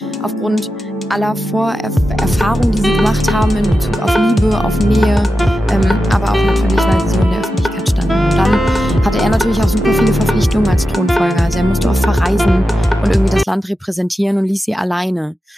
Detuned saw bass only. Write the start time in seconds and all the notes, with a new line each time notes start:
1.97 D1
2.63 D1
4.38 D1
4.81 C2
5.25 A1
5.47 A1
6.13 A1
7.88 G1
8.53 D1
8.90 A1
8.97 D1
9.63 D1
11.38 D1
11.81 C2
12.26 A1
12.48 A1
13.14 A1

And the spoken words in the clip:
aufgrund aller Vorerfahrungen, die sie gemacht haben in Bezug auf Liebe, auf Nähe, ähm, aber auch natürlich, weil sie so in der Öffentlichkeit standen. Und dann hatte er natürlich auch super viele Verpflichtungen als Thronfolger. Also er musste oft verreisen und irgendwie das Land repräsentieren und ließ sie alleine.